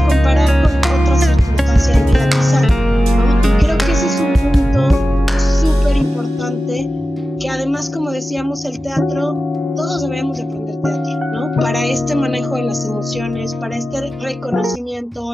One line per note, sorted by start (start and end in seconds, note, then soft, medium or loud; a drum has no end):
0.00 0.61 C#2 loud
0.00 0.91 C#3 medium
0.00 2.66 C#3 medium
0.00 2.66 F3 medium
0.00 0.91 A#3 medium
0.00 2.66 A#3 medium
0.00 0.91 D#4 medium
0.00 2.65 D#4 medium
0.00 0.12 F4 loud
0.00 0.92 F4 medium
0.09 0.48 D#4 loud
0.09 closed hi-hat medium
0.46 0.82 C#4 medium
0.46 closed hi-hat medium
0.65 1.36 C#2 loud
0.65 kick medium
0.83 1.22 F4 loud
0.83 clap loud
0.83 closed hi-hat medium
1.20 1.32 D#4 loud
1.20 closed hi-hat medium
1.39 1.75 C#2 loud
1.39 kick loud
1.57 2.10 C#4 loud
1.57 closed hi-hat medium
1.76 2.14 C#2 loud
1.76 kick medium
1.94 2.68 C#3 medium
1.94 2.69 A#3 medium
1.94 2.69 D#4 medium
1.94 2.69 G#4 medium
1.94 kick medium
1.94 closed hi-hat medium
2.07 closed hi-hat medium
2.12 2.66 C#3 loud
2.12 2.64 C4 loud
2.12 kick medium
2.19 closed hi-hat medium
2.31 clap loud
2.31 closed hi-hat medium
2.63 2.70 A3 medium
2.68 3.58 F#1 loud
2.68 3.87 F#3 medium
2.68 5.98 F#3 medium
2.68 5.99 G#3 medium
2.68 5.99 A#3 medium
2.68 3.40 A#3 loud
2.68 5.99 F4 medium
2.68 3.87 F4 medium
2.68 3.88 G#4 medium
2.68 3.88 A#4 medium
2.68 kick loud
2.68 closed hi-hat medium
3.06 closed hi-hat medium
3.43 3.82 G#3 medium
3.43 closed hi-hat medium
3.61 3.97 F#1 loud
3.61 kick medium
3.80 5.62 C#4 medium
3.80 clap loud
3.80 closed hi-hat medium
4.17 closed hi-hat soft
4.35 4.74 F#1 loud
4.35 kick loud
4.35 closed hi-hat medium
4.54 kick loud
4.54 closed hi-hat medium
4.73 4.90 C#3 loud
4.90 5.98 F#1 loud
4.90 5.70 F#3 medium
4.90 5.70 F4 medium
4.90 5.71 G#4 medium
4.90 5.71 C#5 loud
4.90 kick medium
4.90 closed hi-hat medium
5.28 clap loud
5.28 closed hi-hat medium
5.65 open hi-hat medium
6.00 8.93 D#3 medium
6.00 8.94 C#4 medium
6.00 8.95 F4 medium
6.05 8.96 F#4 medium
8.96 10.79 D#3 medium
8.96 10.80 C#4 medium
8.96 10.81 F4 medium
9.02 10.82 F#4 medium
10.83 11.57 D#3 medium
10.83 11.58 C#4 soft
10.83 11.59 F#4 medium
10.83 11.58 F5 soft
11.21 11.55 F#5 medium
11.56 14.49 C#3 medium
11.56 14.50 A#3 medium
11.56 14.51 D#4 medium
11.56 11.93 D#5 medium
11.61 14.52 F4 medium
14.52 14.76 F#3 medium
14.52 14.76 F4 medium
14.52 14.76 G#4 medium
14.58 14.62 A4 medium
14.64 14.76 A#4 medium